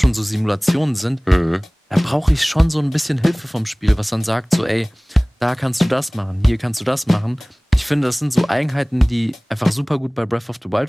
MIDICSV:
0, 0, Header, 1, 2, 480
1, 0, Start_track
1, 0, Tempo, 641163
1, 30, Time_signature, 4, 2, 24, 8
1, 7263, End_track
2, 0, Start_track
2, 0, Title_t, "Drums"
2, 26, Note_on_c, 9, 36, 114
2, 26, Note_on_c, 9, 42, 84
2, 100, Note_off_c, 9, 42, 0
2, 101, Note_off_c, 9, 36, 0
2, 264, Note_on_c, 9, 42, 61
2, 339, Note_off_c, 9, 42, 0
2, 504, Note_on_c, 9, 42, 94
2, 511, Note_on_c, 9, 38, 117
2, 578, Note_off_c, 9, 42, 0
2, 586, Note_off_c, 9, 38, 0
2, 747, Note_on_c, 9, 42, 62
2, 822, Note_off_c, 9, 42, 0
2, 985, Note_on_c, 9, 36, 84
2, 985, Note_on_c, 9, 42, 92
2, 1060, Note_off_c, 9, 36, 0
2, 1060, Note_off_c, 9, 42, 0
2, 1223, Note_on_c, 9, 42, 59
2, 1297, Note_off_c, 9, 42, 0
2, 1465, Note_on_c, 9, 42, 78
2, 1473, Note_on_c, 9, 38, 101
2, 1540, Note_off_c, 9, 42, 0
2, 1548, Note_off_c, 9, 38, 0
2, 1704, Note_on_c, 9, 42, 62
2, 1706, Note_on_c, 9, 36, 70
2, 1779, Note_off_c, 9, 42, 0
2, 1780, Note_off_c, 9, 36, 0
2, 1942, Note_on_c, 9, 42, 76
2, 1945, Note_on_c, 9, 36, 112
2, 2017, Note_off_c, 9, 42, 0
2, 2020, Note_off_c, 9, 36, 0
2, 2185, Note_on_c, 9, 42, 57
2, 2260, Note_off_c, 9, 42, 0
2, 2423, Note_on_c, 9, 42, 90
2, 2431, Note_on_c, 9, 38, 115
2, 2498, Note_off_c, 9, 42, 0
2, 2506, Note_off_c, 9, 38, 0
2, 2664, Note_on_c, 9, 42, 56
2, 2739, Note_off_c, 9, 42, 0
2, 2906, Note_on_c, 9, 36, 82
2, 2906, Note_on_c, 9, 42, 76
2, 2981, Note_off_c, 9, 36, 0
2, 2981, Note_off_c, 9, 42, 0
2, 3146, Note_on_c, 9, 42, 51
2, 3221, Note_off_c, 9, 42, 0
2, 3382, Note_on_c, 9, 42, 74
2, 3389, Note_on_c, 9, 38, 101
2, 3457, Note_off_c, 9, 42, 0
2, 3464, Note_off_c, 9, 38, 0
2, 3622, Note_on_c, 9, 42, 61
2, 3697, Note_off_c, 9, 42, 0
2, 3863, Note_on_c, 9, 42, 80
2, 3865, Note_on_c, 9, 36, 108
2, 3938, Note_off_c, 9, 42, 0
2, 3940, Note_off_c, 9, 36, 0
2, 4105, Note_on_c, 9, 42, 61
2, 4180, Note_off_c, 9, 42, 0
2, 4342, Note_on_c, 9, 42, 97
2, 4350, Note_on_c, 9, 38, 124
2, 4417, Note_off_c, 9, 42, 0
2, 4425, Note_off_c, 9, 38, 0
2, 4586, Note_on_c, 9, 42, 62
2, 4661, Note_off_c, 9, 42, 0
2, 4825, Note_on_c, 9, 36, 88
2, 4826, Note_on_c, 9, 42, 85
2, 4900, Note_off_c, 9, 36, 0
2, 4901, Note_off_c, 9, 42, 0
2, 5067, Note_on_c, 9, 42, 61
2, 5141, Note_off_c, 9, 42, 0
2, 5306, Note_on_c, 9, 42, 73
2, 5314, Note_on_c, 9, 38, 95
2, 5381, Note_off_c, 9, 42, 0
2, 5389, Note_off_c, 9, 38, 0
2, 5544, Note_on_c, 9, 42, 64
2, 5619, Note_off_c, 9, 42, 0
2, 5783, Note_on_c, 9, 42, 90
2, 5786, Note_on_c, 9, 36, 118
2, 5858, Note_off_c, 9, 42, 0
2, 5861, Note_off_c, 9, 36, 0
2, 6026, Note_on_c, 9, 42, 59
2, 6101, Note_off_c, 9, 42, 0
2, 6263, Note_on_c, 9, 42, 86
2, 6270, Note_on_c, 9, 38, 119
2, 6338, Note_off_c, 9, 42, 0
2, 6345, Note_off_c, 9, 38, 0
2, 6507, Note_on_c, 9, 42, 56
2, 6582, Note_off_c, 9, 42, 0
2, 6746, Note_on_c, 9, 42, 78
2, 6747, Note_on_c, 9, 36, 86
2, 6821, Note_off_c, 9, 42, 0
2, 6822, Note_off_c, 9, 36, 0
2, 6987, Note_on_c, 9, 42, 58
2, 7062, Note_off_c, 9, 42, 0
2, 7225, Note_on_c, 9, 42, 72
2, 7233, Note_on_c, 9, 38, 104
2, 7263, Note_off_c, 9, 38, 0
2, 7263, Note_off_c, 9, 42, 0
2, 7263, End_track
0, 0, End_of_file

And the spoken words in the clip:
schon so Simulationen sind, Mhm. da brauche ich schon so ein bisschen Hilfe vom Spiel, was dann sagt, so, ey, da kannst du das machen, hier kannst du das machen. Ich finde, das sind so Eigenheiten, die einfach super gut bei Breath of the Wild